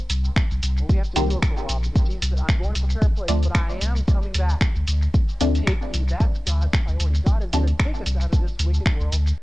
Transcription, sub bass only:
0.10 0.30 C2 medium
0.51 0.60 C2 medium
0.63 0.83 C2 loud
1.16 1.36 C2 loud
1.69 1.89 A#1 medium
2.22 2.42 C2 medium
2.63 2.72 C2 loud
2.75 2.95 C2 medium
3.28 3.48 D2 loud
3.81 4.01 C2 medium
4.35 4.54 D2 medium
4.76 4.84 D2 medium
4.88 5.08 D2 medium
5.41 5.61 D2 loud
5.94 6.14 C2 medium
6.47 6.67 D2 medium
6.88 6.97 D2 medium
7.00 7.20 D2 loud
7.53 7.73 D2 loud
8.06 8.26 C2 medium
8.59 8.79 D2 medium
9.00 9.09 D2 medium
9.12 9.32 D2 loud

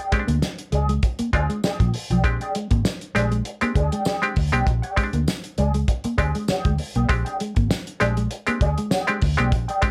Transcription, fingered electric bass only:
0.28 0.40 D2 medium
0.72 0.97 C#2 loud
1.20 muted fingered electric bass stroke soft
1.34 1.47 D2 loud
1.80 1.92 A#2 loud
2.10 2.24 B1 medium
2.24 2.38 A#1 loud
2.71 2.83 G#1 loud
3.16 3.40 A#1 medium
3.62 muted fingered electric bass stroke soft
3.76 3.89 D2 medium
4.37 4.50 D2 medium
4.53 4.64 B1 loud
4.67 4.80 A#1 loud
5.13 5.25 D2 medium
5.58 5.83 C#2 loud
6.04 muted fingered electric bass stroke medium
6.19 6.32 D2 loud
6.50 muted fingered electric bass stroke soft
6.65 6.77 D2 loud
6.96 7.07 B1 loud
7.09 7.23 A#1 loud
7.57 7.68 G#1 medium
8.02 8.26 A#1 medium
8.48 muted fingered electric bass stroke soft
8.61 8.74 D2 medium
9.22 9.36 D2 loud
9.38 9.52 B1 medium
9.52 9.65 A#1 loud

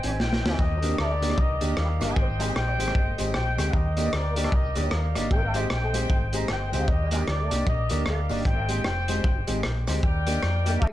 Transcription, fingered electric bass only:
0.05 0.18 G#1 medium
0.20 0.40 A#1 loud
0.44 0.57 D2 loud
0.59 0.93 D#2 loud
0.99 1.32 D2 medium
1.38 1.58 C2 medium
1.62 1.75 D2 medium
1.78 1.98 D#2 loud
2.01 2.14 G1 loud
2.17 2.50 G#1 loud
2.56 2.76 A#1 medium
2.80 2.93 G#1 loud
2.95 3.15 G1 medium
3.20 3.32 G#1 loud
3.35 3.55 A#1 loud
3.59 3.71 D2 medium
3.74 4.07 D#2 loud
4.13 4.46 D2 medium
4.53 4.73 C2 loud
4.77 4.90 D2 loud
4.92 5.12 D#2 medium
5.16 5.29 G1 medium
5.31 5.65 G#1 loud
5.71 6.04 A#1 medium
6.10 6.43 G#1 loud
6.50 6.75 G1 medium
6.73 6.86 D2 medium
6.88 7.22 D#2 loud
7.28 7.48 D2 medium
7.52 7.65 C2 medium
7.67 7.87 A#1 medium
7.91 8.04 D2 medium
8.07 8.27 D2 loud
8.31 8.44 G1 medium
8.46 8.79 G#1 loud
8.85 9.19 F1 medium
9.24 9.45 G1 medium
9.49 9.62 G#1 medium
9.65 9.84 A#1 medium
9.88 10.01 D2 medium
10.04 10.37 D#2 loud
10.43 10.76 F2 loud
10.82 10.88 D#2 medium

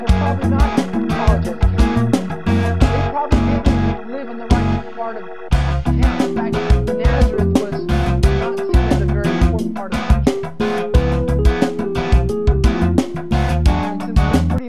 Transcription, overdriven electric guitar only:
0.07 0.28 A#3 medium
0.07 0.25 E4 medium
0.07 0.24 G#4 medium
0.25 muted overdriven electric guitar stroke soft
0.42 muted overdriven electric guitar stroke soft
0.59 0.76 A#3 medium
0.59 0.75 E4 medium
0.59 0.75 G#4 medium
0.93 muted overdriven electric guitar stroke soft
1.10 1.30 A#3 medium
1.10 1.28 E4 medium
1.10 1.27 G#4 loud
1.28 muted overdriven electric guitar stroke soft
1.61 muted overdriven electric guitar stroke soft
1.78 1.99 A#3 loud
1.78 1.95 E4 medium
1.78 1.95 G#4 loud
1.96 muted overdriven electric guitar stroke soft
2.30 muted overdriven electric guitar stroke soft
2.47 2.67 A#3 medium
2.47 2.64 E4 medium
2.47 2.64 A#4 medium
2.64 muted overdriven electric guitar stroke soft
2.81 3.04 A#3 loud
2.81 3.04 E4 medium
2.81 3.05 G#4 loud
3.31 3.55 A#3 loud
3.31 3.55 E4 loud
3.31 3.55 G#4 medium
3.65 3.88 A#3 loud
3.65 3.89 E4 loud
3.65 3.90 G#4 loud
4.50 4.74 A#3 loud
4.50 4.74 E4 loud
4.50 4.74 G#4 loud
5.52 5.72 F3 medium
5.52 5.69 B3 medium
5.52 5.68 E4 medium
5.69 muted overdriven electric guitar stroke soft
5.86 muted overdriven electric guitar stroke soft
6.02 6.19 F3 medium
6.02 6.19 B3 medium
6.02 6.18 E4 medium
6.37 muted overdriven electric guitar stroke medium
6.54 6.74 F3 medium
6.54 6.71 B3 medium
6.54 6.70 E4 loud
6.71 muted overdriven electric guitar stroke soft
6.88 muted overdriven electric guitar stroke soft
7.04 7.21 F3 medium
7.04 7.21 B3 medium
7.04 7.22 E4 medium
7.22 muted overdriven electric guitar stroke medium
7.38 muted overdriven electric guitar stroke soft
7.72 muted overdriven electric guitar stroke soft
7.89 8.09 F3 loud
7.89 8.07 B3 loud
7.89 8.07 F4 loud
8.07 muted overdriven electric guitar stroke soft
8.24 8.44 F3 medium
8.24 8.41 B3 medium
8.24 8.40 E4 medium
8.41 muted overdriven electric guitar stroke soft
8.58 muted overdriven electric guitar stroke soft
8.74 8.90 F3 medium
8.74 8.90 B3 medium
8.74 8.90 E4 medium
9.09 muted overdriven electric guitar stroke soft
9.25 9.45 F3 medium
9.25 9.42 B3 medium
9.25 9.41 E4 loud
9.42 muted overdriven electric guitar stroke soft
9.76 muted overdriven electric guitar stroke soft
9.92 10.12 F3 medium
9.92 10.10 B3 medium
9.92 10.09 E4 loud
10.10 muted overdriven electric guitar stroke soft
10.44 muted overdriven electric guitar stroke soft
10.61 10.80 F3 medium
10.61 10.78 B3 loud
10.61 10.77 F4 medium
10.78 muted overdriven electric guitar stroke soft
10.95 11.14 F3 medium
10.95 11.11 B3 medium
10.95 11.11 E4 medium
11.12 muted overdriven electric guitar stroke medium
11.28 muted overdriven electric guitar stroke soft
11.46 11.62 F3 medium
11.46 11.61 B3 medium
11.46 11.61 E4 medium
11.79 muted overdriven electric guitar stroke soft
11.96 12.16 F3 medium
11.96 12.13 B3 medium
11.96 12.12 E4 medium
12.14 muted overdriven electric guitar stroke soft
12.48 muted overdriven electric guitar stroke medium
12.64 12.84 F3 medium
12.64 12.82 B3 medium
12.64 12.81 E4 loud
12.82 muted overdriven electric guitar stroke soft
13.17 muted overdriven electric guitar stroke soft
13.32 13.52 F3 medium
13.32 13.49 B3 loud
13.32 13.49 F4 loud
13.49 muted overdriven electric guitar stroke soft
13.66 13.86 G#3 medium
13.66 13.84 D4 medium
13.66 13.83 F#4 loud
13.84 muted overdriven electric guitar stroke soft
14.00 muted overdriven electric guitar stroke soft
14.17 14.33 G#3 medium
14.17 14.32 D4 medium
14.17 14.32 F#4 medium
14.50 muted overdriven electric guitar stroke soft

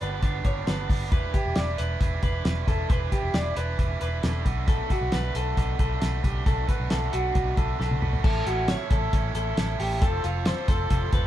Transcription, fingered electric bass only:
0.01 0.19 G1 medium
0.23 0.41 G1 medium
0.45 0.63 G1 medium
0.68 0.86 G1 medium
0.90 1.12 G1 medium
1.12 1.30 E1 medium
1.45 1.54 E1 medium
1.57 1.75 E1 medium
1.79 1.97 E1 medium
2.01 2.19 E1 medium
2.23 2.41 E1 medium
2.45 2.63 E1 loud
2.68 2.86 E1 medium
2.90 3.08 E1 medium
3.23 3.32 E1 medium
3.33 3.52 E1 medium
3.56 3.75 E1 medium
3.79 3.97 E1 medium
4.01 4.19 E1 medium
4.24 4.42 E1 loud
4.46 4.82 B1 medium
5.01 5.10 B1 loud
5.13 5.31 B1 medium
5.35 5.53 B1 medium
5.57 5.76 B1 medium
5.80 5.98 B1 medium
6.02 6.20 B1 medium
6.24 6.42 B1 medium
6.47 6.65 B1 medium
6.80 6.89 B1 medium
6.91 7.09 B1 medium
7.13 7.32 B1 medium
7.35 7.54 B1 medium
7.58 7.76 B1 medium
7.80 7.98 B1 medium
8.02 8.20 B1 medium
8.24 8.43 A1 loud
8.47 8.74 A1 medium
8.91 9.09 A1 medium
9.13 9.31 A1 medium
9.35 9.53 A1 medium
9.57 9.76 A1 loud
9.80 10.03 A1 medium
10.02 10.20 F1 medium
10.24 10.51 F1 medium
10.68 10.87 F1 loud
10.91 11.09 F1 loud
11.13 11.27 F1 loud

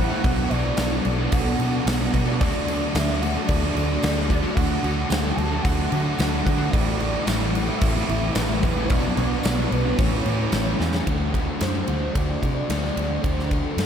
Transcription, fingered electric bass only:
0.00 0.11 A1 medium
0.25 0.45 B1 loud
0.51 0.71 B1 medium
0.77 0.98 B1 loud
1.05 1.26 B1 medium
1.33 1.53 B1 loud
1.59 1.80 B2 medium
1.86 2.07 B1 medium
2.14 2.41 B2 loud
2.41 2.82 D2 medium
2.95 3.36 D2 medium
3.49 3.69 D2 medium
3.75 3.96 D2 medium
4.03 4.44 D2 loud
4.57 4.78 D2 medium
4.83 5.04 D2 medium
5.10 5.31 D2 loud
5.37 5.58 D2 medium
5.65 5.85 D2 loud
5.92 6.12 D3 medium
6.19 6.40 D2 loud
6.47 6.67 D3 loud
6.74 7.14 A1 medium
7.27 7.68 A1 loud
7.82 8.02 A1 loud
8.09 8.29 A1 medium
8.35 8.91 A1 medium
8.91 9.11 B1 medium
9.17 9.37 B1 medium
9.44 9.65 B1 medium
9.72 9.92 B1 loud
9.99 10.19 A1 medium
10.26 10.46 A2 medium
10.52 10.73 A1 medium
10.80 11.00 E2 medium
11.07 11.46 D2 medium
11.61 11.81 F#2 medium
11.88 12.08 D2 medium
12.16 12.35 D2 medium
12.43 12.63 C3 medium
12.69 12.89 D2 medium
12.96 13.16 D2 medium
13.24 13.64 D2 medium
13.77 13.85 F#2 medium

